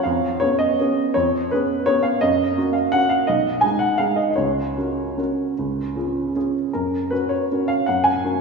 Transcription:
upright piano
0.03 F2 F5
0.40 B3 C#4 G#4 C#5
0.59 D#5
0.80 B3 C#4 G#4
1.14 F2 C#5
1.51 B3 C#4 G#4 B4
1.86 B3 C#4 G#4 C#5
2.03 F5
2.21 F#2 D#5
2.57 A#3 C#4 F#4
2.73 F5
2.92 A#3 C#4 F#4 F#5
3.09 F5
3.27 B1 D#5
3.61 G#3 D#4 G#4 G#5
3.79 F#5
3.98 G#3 D#4 G#4 F5
4.16 D#5
4.30 D#5
4.36 C#2 C#5
4.78 C#4 F#4 A#4
5.17 C#4 F#4 A#4
5.59 C#2
5.96 C#4 F4 G#4
6.35 C#4 F4 G#4
6.73 F#2 A#4
7.10 C#4 F#4 A#4 B4
7.29 C#5
7.51 C#4 F#4 A#4
7.68 F5
7.86 F#2 F#5
8.04 G#5
8.24 C#4 F#4 A#4

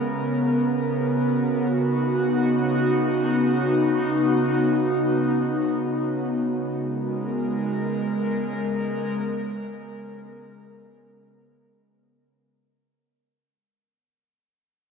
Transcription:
analog synth pad
Already playing: C#3 G#3 B3 A#4
1.02 F#4
1.79 D#4
6.58 G#3
6.84 A#4

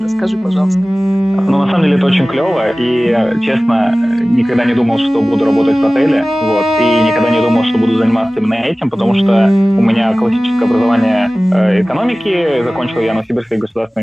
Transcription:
cello
Already playing: A3
0.42 F#3
0.84 G3
1.74 F#3
2.17 E3
3.05 A3
3.51 A#3
4.43 B3
4.90 C#4
6.24 D#4
7.55 B3
8.94 G3
9.85 A3
10.32 B3
11.35 F#3
11.91 E3

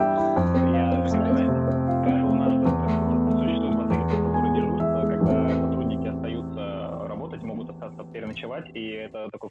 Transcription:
grand piano
Already playing: G2 E3 E4 G4 D5 E5
0.00 G3 G5
0.17 E4
0.36 F2
0.54 C4
0.73 F4
0.92 C4
1.11 A3
1.30 C4
1.48 C3
1.68 C4
1.88 F4
2.06 C4
2.26 A3
2.46 C4
2.66 E2
2.86 A3
3.06 B3
3.27 A3
3.47 E3
3.69 A3
3.90 E2
4.13 G#3
4.34 B3 G#5
4.57 G#3
4.80 E3 E5
5.03 G#3
5.21 A1 E2
5.26 E3 A3
5.30 C4 A4

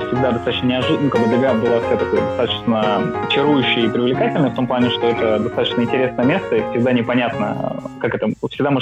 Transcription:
grand piano
0.00 D#4 F#4
0.14 F2 F4 G#4
0.48 F#2
0.81 G#2 A#4 C#5
1.14 A#2 F4 A#4
1.32 G#4 C5
1.46 G#2 A#4 C#5
1.65 F#4 A#4
1.81 F2 G#4 C5
1.99 F#4 A#4
2.15 F#2 G#4 C5
2.48 G#2
2.81 A#2 F#4 A#4
2.99 D#4 F#4
3.14 G#2 G#4
3.23 A#4
3.30 G#4
3.37 A#4
3.45 A#2 G#4
3.52 A#4
3.61 F4 G#4
3.80 C3 D#4 F#4
4.13 C#3 C#4 F4
4.47 A#2
4.80 G#2 F#4 A#4
5.01 F4 G#4
5.15 F#2 D#4 F#4
5.52 G#2
5.71 F#4 A#4
5.86 A#2 F4 G#4
6.21 G#2 F#4 A#4
6.42 A#4 C#5
6.57 A#2 G#4 C5
6.95 C3
7.32 C#3 G#4 C#5
7.72 C3

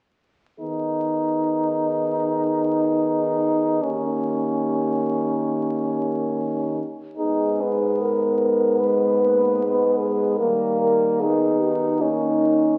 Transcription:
french horn
0.59 D#3 B3 D#4 G#4
3.82 D#3 A#3 C#4 G4
7.17 G#2 B3 D#4 G#4
7.61 B3
8.01 A#4
8.79 G#3 B4
9.22 A#3
9.62 G#3
9.99 G#4
10.38 D#3 G3 A#3 A#4
10.81 A#4
11.20 B3 D#4 G#4
11.60 G4
12.00 A#3 C#4 D#4

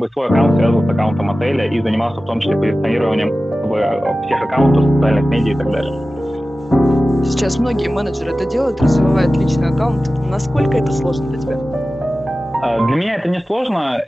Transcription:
grand piano
0.29 G2 D3 F3 A#3 A4
2.44 D3 G3 G4
2.99 A#4
3.26 C5
3.52 D5
3.80 F5
4.05 G5
4.32 A#5
4.57 D2 D3 F3 C4 G#4
5.65 C5
6.17 A#4
6.71 C#2 C#3 F3 B3 G4
7.76 G#4
8.29 B4
8.80 C2 C3 D#3 A#3
8.85 A#4
10.57 C3 D3 C4 G4
11.47 C5
11.73 D5
12.01 D#5
12.27 G5
12.54 A#5
12.79 C6

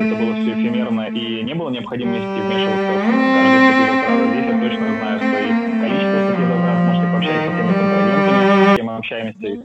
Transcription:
cello
Already playing: A3
2.02 G3
3.10 C4
4.08 A#3
4.54 A3
5.21 C4
5.44 A#3
5.67 A3
5.89 G3
6.36 F3
7.23 D#3
7.47 F3
7.69 G3

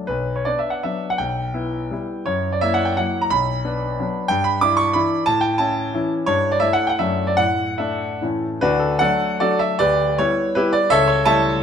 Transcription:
grand piano
0.07 B1 B4
0.36 C#5
0.45 B3 D4 D5
0.59 E5
0.70 F#5
0.83 F#3 B3 D4 E5
1.10 F#5
1.18 B1 G5
1.54 B3 E4
1.91 G3 B3 E4
2.26 F#2 C#5
2.52 D5
2.61 A#3 E4 E5
2.74 F#5
2.85 G5
2.97 F#3 A#3 E4 F#5
3.21 A#5
3.30 B1 B5
3.65 B3 D4
3.99 F#3 B3 D4
4.28 G2 G5
4.44 B5
4.61 D4 E4 D6
4.77 C#6
4.93 E3 D4 E4 B5
5.26 A2 A5
5.41 G5
5.58 C#4 E4 A5
5.94 E3 C#4 E4
6.26 G2 C#5
6.52 D5
6.60 A3 E4 E5
6.73 F#5
6.87 F#5 G5
6.99 F#2 F#3 A3 D4 E5
7.27 D5
7.37 A2 F#5
7.78 A3 D4 E5
8.21 A2 E3 A3 C#4
8.61 D2 D4 F#4 B4
8.79 A4
8.99 F#3 A3 D4 A4 D5 F#5
9.40 F#3 A3 D4 F#4 A4 D5
9.59 E5
9.79 D2 G4 B4 D5
10.18 G3 B3 E4 C#5
10.55 G3 B3 E4 G4 B4
10.73 D5
10.90 C#2 A4 C#5 E5
11.08 C#5
11.25 G3 A3 E4 C#5 E5 A5

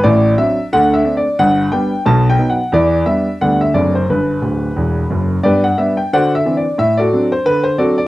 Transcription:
grand piano
0.04 A1 A2 D5
0.38 F#3 C4 D4 E5
0.73 D2 D3 F#5
0.94 E5
1.05 C4 D4
1.17 D5
1.39 G1 G2 F#5
1.72 G3 B3 D4 G5
2.05 B1 B2 A5
2.30 G5
2.38 F#3 B3 D#4
2.50 F#5
2.72 E2 E3 D5
3.06 G3 B3 D4 E5
3.41 D2 D3 G3 B3 D4 F#5
3.61 E5
3.74 F#1 F#2 A3 C4 D4 D5
3.95 C5
4.10 G1 G2 B4
4.42 D1 D2
4.76 E1 E2
5.10 F#1 F#2
5.43 G2 B3 G4 B4 D5
5.64 F#5
5.78 G3 B3 D4 E5
5.97 G5
6.13 D3 F#4 C5 D5 F#5
6.35 E5
6.46 E3 C4 D4
6.57 D5
6.78 A2 E5
6.97 F#4 A4 D5
7.13 F#3 C4 D4
7.32 C5
7.45 D3 B4
7.63 C5
7.78 F#3 C4 D4 F#4 A4 D5
7.98 D5

